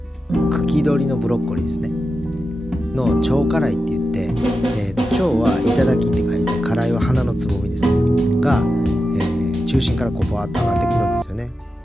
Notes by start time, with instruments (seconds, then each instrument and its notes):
0.30 tine electric piano F3 A#3 D#4
0.34 upright bass C2, tine electric piano G4
1.57 upright bass D#2
2.72 upright bass D2
3.03 upright bass C2, tine electric piano F3 A#3
3.07 tine electric piano D#4 G4
4.29 upright bass A#1
4.43 snare
4.63 snare
4.97 snare
5.11 snare
5.31 tine electric piano A#3 D#4
5.45 upright bass D2, tine electric piano D4 G4, snare
5.64 tine electric piano F4 A#4, snare
5.75 tine electric piano F3 A#3, kick, closed hi-hat
5.79 upright bass A#1, tine electric piano D#4 G#4
6.13 kick, closed hi-hat
6.47 cross-stick, closed hi-hat
6.81 closed hi-hat
7.01 upright bass C2, kick
7.15 kick, closed hi-hat
7.49 kick, closed hi-hat
7.81 upright bass E1, tine electric piano F#3 B3 E4 G#4, cross-stick, closed hi-hat
8.17 upright bass G#1, closed hi-hat
8.47 tine electric piano F3 A#3, kick, closed hi-hat
8.52 upright bass A#1, tine electric piano D#4 G4
8.85 kick, closed hi-hat
9.20 cross-stick, closed hi-hat
9.53 closed hi-hat
9.74 upright bass C2, kick
9.87 kick, closed hi-hat
10.22 upright bass D#2, kick, closed hi-hat
10.55 upright bass A#2, flugelhorn F4, cross-stick, closed hi-hat
10.76 kick
10.90 upright bass A#1, closed hi-hat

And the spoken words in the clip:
茎取りのブロッコリーですね。の超辛いって言ってえーと、腸は「頂き」って書いて辛いは花のつぼみですね。が、えー、中心からこうバーッと上がってくるんですよね。